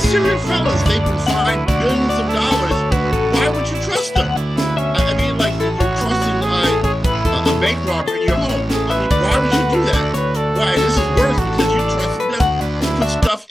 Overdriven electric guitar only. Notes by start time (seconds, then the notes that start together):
0.03 E3 A3 C#4 E4
0.64 E3 A3 C#4 E4